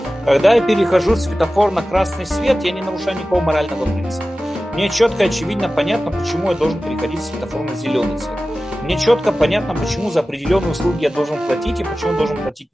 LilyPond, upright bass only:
\new Staff \with { instrumentName = "Upright bass" } { \clef bass \time 4/4 \key bes \major \tempo 4 = 173 bes,,4. f,4. ees,4~ | ees,4. ees,4 d,8 ees,4~ | ees,4. ees,4. f,4~ | f,4. c,4 c,8 bes,,4~ |
bes,,4. f,4. ees,4~ | ees,4. bes,,4. f,,4~ | f,,4. c,4. bes,,4 | bes,,8 r4. bes,,8 bes,,8 bes,,8 r8 |
r4. d,4. g,,4 | }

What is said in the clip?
Когда я перехожу светофор на красный свет, я не нарушаю никакого морального принципа. Мне четко, очевидно, понятно, почему я должен переходить светофор на зеленый цвет. Мне четко понятно, почему за определенные услуги я должен платить, и почему я должен платить